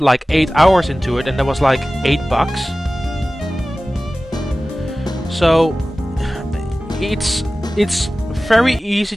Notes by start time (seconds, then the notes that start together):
0.29 F1 G#3 C4 D4 F4 G#4, kick, closed hi-hat
0.47 C4, closed hi-hat
0.56 F1 G#3 C4 F4 G#4
0.65 F5, kick, closed hi-hat
0.84 F2 G#3 C4 F4 G#4 C5, kick, closed hi-hat
1.02 A#1 G#4 D5, kick, closed hi-hat
1.20 G#3 C4 F4 G#4 D#5, closed hi-hat
1.30 C2
1.39 G#4 F5, kick, closed hi-hat
1.48 F1
1.57 kick, closed hi-hat
1.66 G#3 C4 F4 G#4
1.75 F1 F4, cross-stick, closed hi-hat
1.94 D2, closed hi-hat
2.03 G#3 C4 F4 A#4
2.12 F4, kick, closed hi-hat
2.21 F1
2.30 G#4 G5, kick, closed hi-hat
2.40 C2
2.48 G#5, cross-stick, closed hi-hat
2.66 F2 F4 F5, closed hi-hat
2.85 F1 G#3 C4 F4 G#4, kick, closed hi-hat
3.04 D4, kick, closed hi-hat
3.14 F1
3.22 C4, kick, closed hi-hat
3.39 F2 G#3 C4 D#4 F4 G#4 D#5, snare, closed hi-hat
3.50 G#3 C4 F4 G#4
3.59 A#1 D5, kick, closed hi-hat
3.76 F4 C5, closed hi-hat
3.87 C2
3.95 D5, kick, snare, closed hi-hat
4.05 F1
4.14 C5, closed hi-hat
4.32 F1 G#3 C4 D#4 F4 G#4 D5, snare, closed hi-hat
4.51 D2 C5, kick, closed hi-hat
4.69 D4, closed hi-hat
4.78 F1
4.88 C4, closed hi-hat
4.96 C2
5.06 D#4, snare, closed hi-hat
5.15 G#3 C4 F4 G#4
5.24 F2 F4, snare, closed hi-hat
5.43 F1 G#3 A#3 D4 D#4 G#4, kick, closed hi-hat
5.61 C4, closed hi-hat
5.70 F1 G#3 A#3 D#4 G#4
5.80 kick, closed hi-hat
5.98 F2 G#3 A#3 C4 D#4 G#4, kick, closed hi-hat
6.16 C2 G#4, kick, snare, closed hi-hat
6.35 G#3 A#3 D#4 F4 G#4, closed hi-hat
6.44 D#2
6.53 G4, kick, closed hi-hat
6.63 F1
6.72 kick, closed hi-hat
6.80 G#3 A#3 D#4 G#4
6.90 F1 D#4, snare, closed hi-hat
7.08 F1, closed hi-hat
7.17 G#3 A#3 D#4 G#4
7.27 D#4, kick, closed hi-hat
7.36 F1
7.45 G#4, kick, closed hi-hat
7.54 D#2
7.63 snare, closed hi-hat
7.81 F2 F4, closed hi-hat
8.00 F1 G#3 A#3 D#4 G#4, kick, closed hi-hat
8.18 D#4, kick, closed hi-hat
8.28 F1
8.37 D4 D#5, kick, closed hi-hat
8.55 F2 G#3 A#3 D#4 G#4, closed hi-hat
8.65 G#3 A#3 D#4 G#4
8.73 C2 F5, kick, snare, closed hi-hat